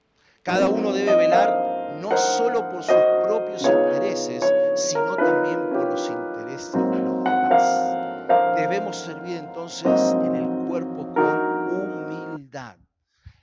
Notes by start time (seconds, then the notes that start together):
0.47 G#2 F#3
0.54 A#3
0.58 C4
1.07 D#5
1.32 A#4 C5 F5
2.11 A#4 C5 F#5
2.88 F#4 C5 D#5
3.60 C#3 B3 C#5
3.65 D#4 F4 G#4
3.72 F4
4.42 C#5
4.95 A#4
5.18 D#4 F4 B4
5.71 C#4 F4 G4
6.73 G#2 F#3 A#3 C4
7.26 F#5
7.50 A#4 C5 F5
8.29 A#4 C5 F5
9.85 G#2 F#3 A#3 C4 F#4 C5 D#5
11.16 D#4 F#4 A#4